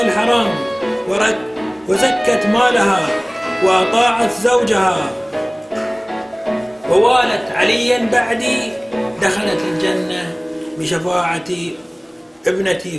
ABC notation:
X:1
M:3/4
L:1/16
Q:"Swing" 1/4=159
K:E
V:1 name="Celesta"
z12 | z12 | z12 | z12 |
c8 d4 | e4 f2 e2 d4 | e4 f2 e2 d4 | e4 d2 c2 B4 |
B12- | B12 |]
V:2 name="Violin"
d2 c6 B2 A2- | A2 z6 f2 d2- | d2 c2 B2 d2 d2 e2- | e8 z4 |
z12 | z12 | z12 | z12 |
z12 | z12 |]
V:3 name="Steel-string acoustic guitar"
[F,CEA]2 z2 [F,CEA] z3 [F,CEA] z3 | [B,,D,F,B,DA]2 z2 [B,,D,F,B,DA] z3 [B,,D,F,B,DA] z3 | [E,G,B,DG]2 z2 [E,G,B,DG] z3 [E,G,B,DG] z3 | [E,G,B,DG]2 z2 [E,G,B,DG] z3 [E,G,B,DG] z3 |
[F,CEA]2 z2 [F,CEA] z3 [D,F,B,DG] z3 | [F,CEA]2 z2 [F,CEA] z3 [B,,F,A,DFB] z3 | [F,CEA]2 z2 [F,CEA] z3 [D,F,B,DG] z3 | [F,CEA]2 z2 [F,CEA] z3 [B,,F,A,DFB] z3 |
[E,G,B,DG]12- | [E,G,B,DG]12 |]
V:4 name="Steel-string acoustic guitar"
[C,E,A,CF]2 z2 [C,E,A,CF] z3 [C,E,A,CF] z3 | [B,,F,A,DF]2 z2 [B,,F,A,DF] z3 [B,,F,A,DF] z3 | [E,B,DG]2 z2 [E,B,DG] z3 [E,B,DG] z3 | [E,B,DG]2 z2 [E,B,DG] z3 [E,B,DG] z3 |
[C,E,A,CF]2 z2 [C,E,A,CF] z3 [D,F,B,DG] z3 | [C,E,A,CF]2 z2 [C,E,A,CF] z3 [B,,F,A,DF] z3 | [C,E,A,CF]2 z2 [C,E,A,CF] z3 [D,F,B,DG] z3 | [C,E,A,CF]2 z2 [C,E,A,CF] z3 [B,,F,A,DF] z3 |
[E,B,DG]12- | [E,B,DG]12 |]
V:5 name="Upright bass" clef=bass
F,,12 | B,,,4 C,,4 D,,4 | E,,12 | B,,,12 |
F,,,8 G,,,4 | F,,,8 B,,,4 | F,,,8 G,,,4 | F,,,8 B,,,4 |
E,,12- | E,,12 |]